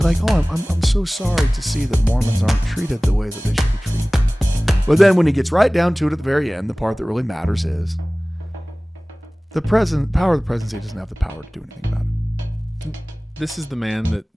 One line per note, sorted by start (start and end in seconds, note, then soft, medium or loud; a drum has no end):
0.01 0.10 D2 medium
0.01 kick medium
0.01 open hi-hat medium
0.01 shaker medium
0.14 0.49 E2 loud
0.14 closed hi-hat medium
0.14 shaker medium
0.28 kick loud
0.28 clap loud
0.28 closed hi-hat medium
0.28 shaker soft
0.43 closed hi-hat medium
0.56 muted fingered electric bass stroke soft
0.56 open hi-hat loud
0.56 shaker medium
0.69 0.79 E2 medium
0.69 closed hi-hat medium
0.69 shaker medium
0.83 0.93 A1 medium
0.83 kick loud
0.83 closed hi-hat medium
0.83 shaker soft
1.11 open hi-hat loud
1.11 shaker medium
1.24 1.34 A1 medium
1.24 shaker medium
1.38 1.48 A1 loud
1.38 kick loud
1.38 clap loud
1.38 closed hi-hat medium
1.38 shaker medium
1.66 1.85 A1 medium
1.66 open hi-hat medium
1.66 shaker medium
1.80 closed hi-hat medium
1.80 shaker medium
1.93 2.12 A1 medium
1.93 kick loud
1.93 closed hi-hat medium
1.93 shaker soft
2.07 kick medium
2.07 closed hi-hat medium
2.21 2.30 A2 loud
2.21 open hi-hat loud
2.21 shaker medium
2.34 2.54 F#2 loud
2.34 closed hi-hat medium
2.34 shaker medium
2.48 kick loud
2.48 clap loud
2.48 closed hi-hat medium
2.48 shaker medium
2.62 2.72 A1 loud
2.62 closed hi-hat medium
2.76 open hi-hat medium
2.76 shaker medium
2.89 closed hi-hat medium
2.89 shaker medium
3.04 3.13 A1 medium
3.04 kick loud
3.04 closed hi-hat medium
3.04 shaker soft
3.31 open hi-hat loud
3.31 shaker medium
3.45 3.54 A1 medium
3.45 closed hi-hat medium
3.45 shaker medium
3.58 3.68 A1 loud
3.58 kick loud
3.58 clap loud
3.58 closed hi-hat medium
3.58 shaker medium
3.86 4.05 A1 medium
3.86 open hi-hat medium
3.86 shaker medium
3.99 closed hi-hat medium
3.99 shaker medium
4.14 4.27 A1 loud
4.14 kick loud
4.14 clap medium
4.14 closed hi-hat medium
4.14 shaker medium
4.27 muted fingered electric bass stroke soft
4.27 closed hi-hat medium
4.41 4.51 F#1 medium
4.41 kick medium
4.41 open hi-hat loud
4.41 shaker medium
4.55 4.70 A1 loud
4.55 closed hi-hat medium
4.55 shaker medium
4.68 4.78 F#2 loud
4.68 kick loud
4.68 clap loud
4.68 closed hi-hat medium
4.68 shaker medium
4.82 closed hi-hat medium
4.96 5.06 A2 medium
4.96 open hi-hat medium
4.96 shaker medium
5.10 closed hi-hat medium
5.10 shaker medium
5.23 7.41 E2 medium
5.23 closed hi-hat medium
5.79 closed hi-hat medium
6.20 closed hi-hat medium
6.34 closed hi-hat medium
6.47 closed hi-hat medium
6.76 closed hi-hat soft
6.90 closed hi-hat medium
7.03 closed hi-hat soft
7.30 closed hi-hat soft
7.44 9.61 E2 medium
7.44 closed hi-hat medium
7.99 closed hi-hat medium
8.40 closed hi-hat medium
8.54 closed hi-hat medium
8.68 closed hi-hat medium
8.95 closed hi-hat soft
9.09 closed hi-hat medium
9.23 closed hi-hat soft
9.51 closed hi-hat soft
9.64 11.82 A1 medium
9.64 closed hi-hat medium
10.19 closed hi-hat medium
10.60 closed hi-hat medium
10.74 closed hi-hat medium
10.88 closed hi-hat medium
11.16 closed hi-hat medium
11.30 closed hi-hat medium
11.43 closed hi-hat soft
11.71 closed hi-hat soft
11.84 14.02 A1 medium
11.84 closed hi-hat medium
12.39 closed hi-hat medium
12.81 closed hi-hat medium
12.94 closed hi-hat medium
13.08 closed hi-hat medium
13.36 closed hi-hat soft
13.49 closed hi-hat medium
13.62 closed hi-hat soft
13.90 closed hi-hat soft
14.04 14.16 E2 medium
14.04 closed hi-hat medium